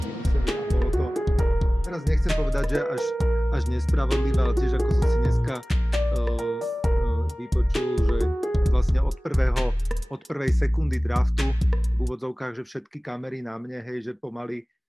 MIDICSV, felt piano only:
0, 0, Header, 1, 2, 480
1, 0, Start_track
1, 0, Key_signature, -6, "minor"
1, 0, Tempo, 454545
1, 1464, Time_signature, 4, 2, 24, 8
1, 12801, End_track
2, 0, Start_track
2, 0, Title_t, "Felt piano"
2, 0, Program_c, 0, 0
2, 0, Note_on_c, 0, 70, 98
2, 462, Note_off_c, 0, 70, 0
2, 506, Note_on_c, 0, 68, 85
2, 956, Note_off_c, 0, 68, 0
2, 984, Note_on_c, 0, 66, 87
2, 1208, Note_off_c, 0, 66, 0
2, 1224, Note_on_c, 0, 68, 85
2, 1448, Note_off_c, 0, 68, 0
2, 1466, Note_on_c, 0, 70, 103
2, 2383, Note_off_c, 0, 70, 0
2, 2425, Note_on_c, 0, 75, 86
2, 2876, Note_off_c, 0, 75, 0
2, 2904, Note_on_c, 0, 71, 90
2, 3128, Note_off_c, 0, 71, 0
2, 3145, Note_on_c, 0, 70, 84
2, 3368, Note_off_c, 0, 70, 0
2, 3384, Note_on_c, 0, 70, 98
2, 4302, Note_off_c, 0, 70, 0
2, 4344, Note_on_c, 0, 68, 87
2, 4795, Note_off_c, 0, 68, 0
2, 4823, Note_on_c, 0, 66, 89
2, 5048, Note_off_c, 0, 66, 0
2, 5061, Note_on_c, 0, 68, 84
2, 5287, Note_off_c, 0, 68, 0
2, 5301, Note_on_c, 0, 70, 104
2, 6220, Note_off_c, 0, 70, 0
2, 6265, Note_on_c, 0, 74, 91
2, 6716, Note_off_c, 0, 74, 0
2, 6743, Note_on_c, 0, 70, 83
2, 6968, Note_off_c, 0, 70, 0
2, 6980, Note_on_c, 0, 74, 76
2, 7206, Note_off_c, 0, 74, 0
2, 7222, Note_on_c, 0, 70, 97
2, 8141, Note_off_c, 0, 70, 0
2, 8185, Note_on_c, 0, 68, 87
2, 8636, Note_off_c, 0, 68, 0
2, 8663, Note_on_c, 0, 66, 85
2, 8888, Note_off_c, 0, 66, 0
2, 8903, Note_on_c, 0, 68, 85
2, 9127, Note_off_c, 0, 68, 0
2, 12801, End_track
0, 0, End_of_file